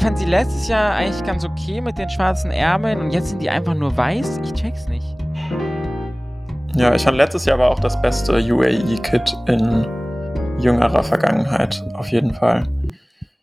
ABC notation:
X:1
M:4/4
L:1/16
Q:"Swing 16ths" 1/4=93
K:Eb
V:1 name="Vibraphone"
a12 f2 e2 | d2 c4 B2 e8- | e12 z4 | f3 d3 e2 f4 d4 |
_d4 d4 e6 z2 |]
V:2 name="Grand piano"
[_F,=F,B,EA]6 [F,B,EF]2 z8 | z2 [F,B,EG]2 z6 [F,B,EG]2 z4 | z2 [F,B,EFG]2 z6 [F,B,EG]2 z4 | z2 [G,CFB]2 z2 [G,CFc]2 z4 [G,CFB]4 |
[E,F,B,EA]6 z8 z2 |]
V:3 name="Upright bass" clef=bass
_D,,4 _C,,4 E,,4 D,,4 | E,,4 G,,4 E,,4 D,,2 D,,2 | E,,4 B,,,4 D,,4 F,,2 F,,,2 | G,,,4 C,,4 B,,,4 D,,4 |
_D,,4 E,,4 G,,4 F,,2 D,,2 |]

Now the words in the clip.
fand sie letztes Jahr eigentlich ganz okay mit den schwarzen Ärmeln und jetzt sind die einfach nur weiß. Ich check's nicht. Ja, ich fand letztes Jahr aber auch das beste UAE-Kit in jüngerer Vergangenheit, auf jeden Fall.